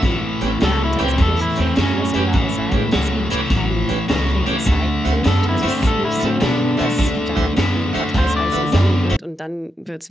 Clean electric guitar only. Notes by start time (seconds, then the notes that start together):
0.64 A4
0.84 E4
1.04 C4
1.22 A4
1.42 E4
1.61 C4
1.82 C#4
5.28 A4
5.49 E4
5.68 C4
5.87 A4
6.05 E4
6.25 C4
6.44 D4
8.18 C5
8.37 D5